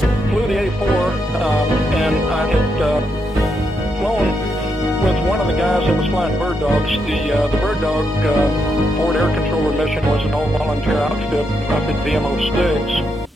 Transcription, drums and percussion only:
0.03 taiko loud
0.24 taiko low medium
0.45 taiko low medium
0.86 taiko medium
1.70 taiko medium
1.91 taiko low medium
2.12 taiko low medium
2.53 taiko medium
3.36 taiko loud
3.57 taiko low soft
3.78 taiko low medium
4.19 taiko medium
5.03 taiko medium
5.24 taiko low medium
5.45 taiko low medium
5.86 taiko medium
6.69 taiko medium
6.90 taiko low soft
7.11 taiko low medium
7.53 taiko medium
8.36 taiko medium
8.57 taiko low medium
8.77 taiko low medium
9.19 taiko medium
10.03 taiko medium
10.23 taiko low soft
10.44 taiko low medium
10.86 taiko medium
11.69 taiko medium
11.90 taiko low soft
12.11 taiko low medium
12.53 taiko medium

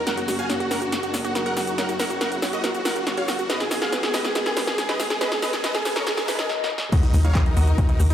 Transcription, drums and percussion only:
0.07 snare medium
0.07 closed hi-hat medium
0.07 shaker soft
0.17 closed hi-hat medium
0.17 shaker soft
0.28 snare medium
0.28 open hi-hat loud
0.28 shaker medium
0.39 closed hi-hat medium
0.39 shaker soft
0.50 snare medium
0.50 closed hi-hat medium
0.50 shaker soft
0.60 closed hi-hat soft
0.71 snare medium
0.71 open hi-hat medium
0.71 shaker medium
0.82 closed hi-hat soft
0.82 shaker soft
0.92 snare medium
0.92 closed hi-hat loud
0.92 shaker soft
1.03 closed hi-hat soft
1.03 shaker soft
1.14 snare medium
1.14 open hi-hat loud
1.14 shaker medium
1.25 closed hi-hat soft
1.25 shaker soft
1.35 snare medium
1.35 closed hi-hat medium
1.35 shaker soft
1.46 closed hi-hat soft
1.57 snare medium
1.57 open hi-hat medium
1.57 shaker medium
1.67 closed hi-hat medium
1.67 shaker soft
1.78 snare medium
1.78 closed hi-hat medium
1.78 shaker soft
1.89 closed hi-hat medium
1.89 shaker soft
2.00 snare medium
2.00 open hi-hat medium
2.00 shaker medium
2.10 closed hi-hat medium
2.10 shaker soft
2.21 snare medium
2.21 closed hi-hat medium
2.21 shaker soft
2.32 closed hi-hat medium
2.32 shaker soft
2.42 snare medium
2.42 open hi-hat medium
2.42 shaker medium
2.53 closed hi-hat medium
2.53 shaker soft
2.64 snare medium
2.64 closed hi-hat medium
2.64 shaker soft
2.75 closed hi-hat medium
2.75 shaker soft
2.85 snare medium
2.85 open hi-hat loud
2.85 shaker medium
2.96 closed hi-hat medium
2.96 shaker soft
3.07 snare medium
3.07 closed hi-hat medium
3.07 shaker soft
3.17 closed hi-hat medium
3.28 snare medium
3.28 open hi-hat medium
3.28 shaker medium
3.39 closed hi-hat medium
3.39 shaker soft
3.50 snare medium
3.50 closed hi-hat loud
3.50 shaker soft
3.60 snare medium
3.60 closed hi-hat medium
3.60 shaker soft
3.71 snare medium
3.71 open hi-hat loud
3.71 shaker medium
3.82 snare medium
3.82 closed hi-hat medium
3.82 shaker soft
3.92 snare medium
3.92 closed hi-hat medium
3.92 shaker soft
4.03 snare medium
4.03 closed hi-hat medium
4.14 snare loud
4.14 open hi-hat medium
4.14 shaker medium
4.25 snare medium
4.25 closed hi-hat medium
4.25 shaker soft
4.35 snare loud
4.35 closed hi-hat loud
4.35 shaker soft
4.46 snare medium
4.46 closed hi-hat medium
4.46 shaker soft
4.57 snare loud
4.57 open hi-hat loud
4.57 shaker medium
4.67 snare medium
4.67 closed hi-hat medium
4.67 shaker soft
4.78 snare medium
4.78 closed hi-hat medium
4.78 shaker soft
4.89 snare medium
4.89 closed hi-hat medium
5.00 snare loud
5.00 open hi-hat medium
5.00 shaker medium
5.10 snare medium
5.10 closed hi-hat medium
5.10 shaker soft
5.21 snare loud
5.21 closed hi-hat medium
5.21 shaker soft
5.32 snare medium
5.32 closed hi-hat medium
5.32 shaker soft
5.42 snare loud
5.42 open hi-hat loud
5.42 shaker medium
5.53 snare medium
5.53 closed hi-hat medium
5.53 shaker soft
5.64 snare loud
5.64 closed hi-hat loud
5.64 shaker soft
5.75 snare loud
5.75 closed hi-hat medium
5.75 shaker soft
5.85 snare loud
5.85 open hi-hat medium
5.85 shaker medium
5.96 snare medium
5.96 closed hi-hat medium
5.96 shaker soft
6.07 snare loud
6.07 closed hi-hat loud
6.07 shaker soft
6.17 snare medium
6.17 closed hi-hat medium
6.17 shaker soft
6.28 snare loud
6.28 open hi-hat loud
6.28 shaker medium
6.39 snare medium
6.39 closed hi-hat medium
6.39 shaker soft
6.50 snare medium
6.64 snare medium
6.78 snare medium
6.92 kick loud
6.92 closed hi-hat loud
6.92 crash loud
6.92 shaker soft
7.03 closed hi-hat medium
7.03 shaker soft
7.14 open hi-hat loud
7.14 shaker medium
7.25 closed hi-hat medium
7.25 shaker soft
7.35 kick loud
7.35 clap loud
7.35 closed hi-hat loud
7.35 shaker soft
7.46 closed hi-hat medium
7.57 open hi-hat loud
7.57 shaker medium
7.67 closed hi-hat medium
7.67 shaker soft
7.78 kick loud
7.78 closed hi-hat loud
7.78 shaker soft
7.89 closed hi-hat medium
7.89 shaker soft
8.00 open hi-hat loud
8.00 shaker medium

